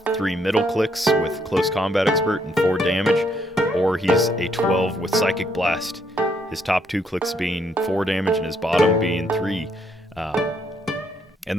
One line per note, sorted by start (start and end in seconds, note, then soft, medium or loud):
0.06 0.56 A3 medium
0.57 1.06 A#3 medium
1.07 2.07 A3 medium
1.07 1.39 G4 medium
1.39 3.11 D#4 medium
1.57 2.06 A4 medium
2.07 3.09 A3 medium
2.07 2.63 A4 medium
2.57 3.06 A#4 medium
2.80 3.57 D5 medium
3.06 3.58 A#3 medium
3.06 3.34 A#4 medium
3.34 4.08 A4 medium
3.57 4.08 A3 medium
3.57 5.17 D5 medium
4.08 7.22 A#2 medium
4.08 4.58 A3 medium
4.08 7.71 A#4 medium
4.59 6.70 G3 soft
4.59 5.12 A#3 medium
5.13 6.16 A3 medium
5.13 7.23 A#3 soft
5.65 7.76 D4 soft
6.18 7.21 A3 medium
6.18 8.29 G4 soft
7.22 7.75 A#3 medium
7.77 8.26 A3 medium
8.27 8.79 A3 medium
8.73 8.84 A#4 medium
8.78 11.36 A2 medium
8.78 9.29 A#3 medium
8.78 10.69 A4 medium
9.30 10.33 A3 medium
10.34 11.36 A3 medium
10.34 10.88 D5 medium
10.88 11.00 D5 medium
11.00 11.36 D#5 medium